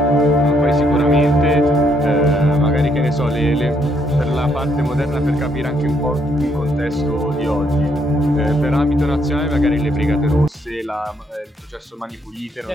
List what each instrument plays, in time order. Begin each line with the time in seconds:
Already playing: synth drone D2 D3, analog synth pad D4 A4 D5 F5
2.33 synth drone D2 D3